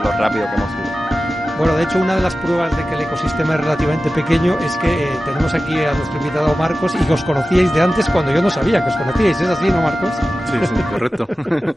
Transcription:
Already playing: A#2 A#3
0.01 G5, concert bass drum, snare
0.06 F5
0.13 snare
0.31 snare
0.37 G#5 A#5
0.58 D5, concert bass drum, snare
0.76 snare
0.84 snare
0.94 D#5
1.02 snare
1.07 G5, concert bass drum, snare
1.11 F5
1.29 snare
1.44 D5 G5, snare
1.63 D5 F5, concert bass drum, snare
1.81 F5 G5, snare
1.91 snare
2.02 C5
2.10 C5, snare
2.18 A#4, concert bass drum, snare
2.28 snare
2.45 snare
2.72 D5, concert bass drum, snare
2.90 snare
2.99 snare
3.09 D#5
3.17 snare
3.26 F5, concert bass drum, snare
3.44 snare
3.58 D5 G5, snare
3.70 D5 F5
3.79 C5, concert bass drum, snare
3.98 snare
4.06 snare
4.11 A#4 D5
4.27 D#5
4.32 D5, concert bass drum, snare
4.42 snare
4.60 snare
4.81 D5 F5
4.86 concert bass drum, snare
5.04 snare
5.13 snare
5.21 D#5
5.31 G5, snare
5.39 F5, concert bass drum, snare
5.58 snare
5.72 D5 G5, snare
5.89 C5 F5
5.93 concert bass drum, snare
6.11 snare
6.20 snare
6.29 A#4
6.38 D#5, snare
6.46 D5, concert bass drum, snare
6.56 snare
6.74 snare
6.95 A5
6.99 G5, concert bass drum, snare
7.19 snare
7.35 F5
7.45 F5 G5, snare
7.53 D#5, concert bass drum, snare
7.73 snare
7.89 D5, snare
8.02 G5
8.06 F5, concert bass drum, snare
8.16 D#5
8.21 F5
8.26 snare
8.35 snare
8.42 D#5
8.50 A5, snare
8.54 G5
8.61 F5, concert bass drum, snare
8.71 snare
8.89 snare
8.97 G#5
9.09 D#5
9.15 D5, concert bass drum, snare
9.33 snare
9.42 snare
9.47 D#5 F5
9.60 G5, snare
9.68 F5, concert bass drum, snare
9.87 snare
10.03 D5, snare
10.18 F5
10.22 D5, concert bass drum, snare
10.39 F5, snare
10.49 snare
10.58 C5
10.76 A#4, concert bass drum, snare
10.85 D5, snare
10.89 C5
10.94 A#4

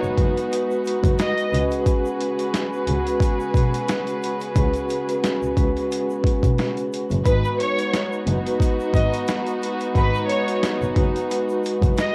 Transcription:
Already playing: G#3 B3 D#4 F#4 B4
0.03 F#1, shaker
0.15 F#1 G#3 D#4 F#4 B4, kick, closed hi-hat
0.37 closed hi-hat, shaker
0.51 G#3 D#4 F#4 B4, closed hi-hat, shaker
0.70 shaker
0.85 closed hi-hat, shaker
1.03 F#1, kick, closed hi-hat, shaker
1.19 D#5, snare, closed hi-hat, shaker
1.37 closed hi-hat, shaker
1.52 C#2 C#3 G#3 B3 C#4 F#4 G#4 B4, closed hi-hat, shaker
1.71 closed hi-hat, shaker
1.84 G#3 C#4 F#4 B4, kick, closed hi-hat, shaker
2.05 shaker
2.21 closed hi-hat
2.39 closed hi-hat, shaker
2.54 snare, closed hi-hat, shaker
2.73 shaker
2.87 C#2, closed hi-hat
3.05 G#3 C#4 F#4 B4, closed hi-hat, shaker
3.20 kick, closed hi-hat, shaker
3.40 shaker
3.54 B1, kick, closed hi-hat, shaker
3.74 closed hi-hat, shaker
3.88 snare, closed hi-hat, shaker
4.07 closed hi-hat, shaker
4.23 closed hi-hat, shaker
4.40 closed hi-hat, shaker
4.55 C#2 G#3 C#4 F#4 B4, kick, closed hi-hat, shaker
4.74 closed hi-hat, shaker
4.89 closed hi-hat, shaker
5.07 G#3 C#4 F#4 B4, closed hi-hat, shaker
5.24 snare, closed hi-hat, shaker
5.42 C#2, shaker
5.56 C#2 G#3 C#4 F#4 B4, kick, closed hi-hat, shaker
5.77 closed hi-hat, shaker
5.90 G#3 C#4 F#4 B4, closed hi-hat, shaker
6.10 shaker
6.24 kick, closed hi-hat
6.43 B1, kick, closed hi-hat, shaker
6.58 snare, closed hi-hat, shaker
6.77 closed hi-hat, shaker
6.92 closed hi-hat, shaker
7.10 F#1, closed hi-hat, shaker
7.25 G#1 G#3 B3 D#4 F#4 B4, kick, closed hi-hat, shaker
7.45 shaker
7.60 C#5, closed hi-hat
7.78 closed hi-hat, shaker
7.93 snare, closed hi-hat, shaker
8.12 shaker
8.27 F#1, closed hi-hat
8.45 G#3 D#4 F#4 B4, closed hi-hat, shaker
8.60 kick, closed hi-hat, shaker
8.79 shaker
8.93 G#1 D#5, kick, closed hi-hat, shaker
9.13 closed hi-hat, shaker
9.28 snare, closed hi-hat, shaker
9.47 closed hi-hat, shaker
9.62 closed hi-hat, shaker
9.80 closed hi-hat, shaker
9.92 G#1 G#3 D#4 F#4 B4, kick, closed hi-hat, shaker
10.14 shaker
10.29 C#5, closed hi-hat
10.47 G#3 D#4 F#4 B4, closed hi-hat, shaker
10.63 snare, closed hi-hat, shaker
10.82 F#1, shaker
10.94 F#1 G#3 D#4 F#4 B4, kick, closed hi-hat
11.16 closed hi-hat, shaker
11.30 G#3 D#4 F#4 B4, closed hi-hat, shaker
11.49 shaker
11.64 closed hi-hat, shaker
11.82 F#1, kick, closed hi-hat, shaker
11.97 D#5, snare, closed hi-hat, shaker

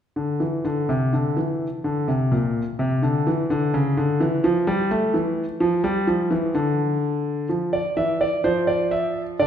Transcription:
0.16 D3
0.40 E3
0.65 D3
0.89 C3
1.13 D3
1.37 E3
1.84 D3
2.08 C3
2.31 A#2
2.79 C3
3.02 D3
3.27 E3
3.50 D3
3.74 C#3
3.97 D3
4.20 E3
4.44 F3
4.67 G3
4.91 A3
5.14 E3
5.60 F3
5.84 G3
6.07 F3
6.31 E3
6.55 D3
7.49 F3
7.73 D5
7.97 E3 E5
8.21 D5
8.44 F3 C5
8.67 D5
8.91 E5
9.39 D3 D5

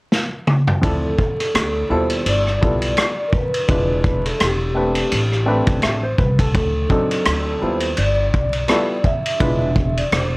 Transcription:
0.12 snare
0.47 mid tom
0.67 floor tom
0.82 D2 F3 C4 D4 E4 A4, kick, ride
1.18 kick
1.40 cross-stick, ride
1.55 D2, cross-stick, hi-hat pedal, ride
1.89 D#2 B2 G3 E4 F4 A4 C5
2.10 ride
2.26 G1 D5, ride
2.47 cross-stick
2.61 B1 G3 B3 E4 F4 A4, kick
2.82 ride
2.97 cross-stick, hi-hat pedal, ride
3.28 A#4
3.33 B4, kick
3.54 ride
3.68 E1 G#3 D4 E4 F4 B4, kick, ride
4.04 kick
4.26 A4, cross-stick, ride
4.40 E1 G4, cross-stick, hi-hat pedal, ride
4.74 A3 C4 D4 G4 B4
4.95 ride
5.12 A1, ride
5.32 cross-stick
5.46 A3 C4 D4 G4 B4
5.67 B1, kick, ride
5.82 A1 E5, cross-stick, hi-hat pedal, ride
6.03 C5
6.18 C2 B4, kick
6.39 A4, kick, ride
6.55 D2 A4, kick, ride
6.89 F#3 C4 D4 D#4 A4, kick
7.11 cross-stick, ride
7.25 D2, cross-stick, hi-hat pedal, ride
7.61 D#2 G3 B3 E4 F4 A4 C5
7.80 ride
7.97 G1 D5, ride
8.34 B1, kick
8.53 ride
8.68 G3 B3 E4 F4 A4, cross-stick, hi-hat pedal, ride
9.04 E5, kick
9.26 ride
9.40 E1 G#3 D4 E4 F4 B4, kick, ride
9.76 kick
9.97 D5, ride
10.12 E1 C5, cross-stick, hi-hat pedal, ride

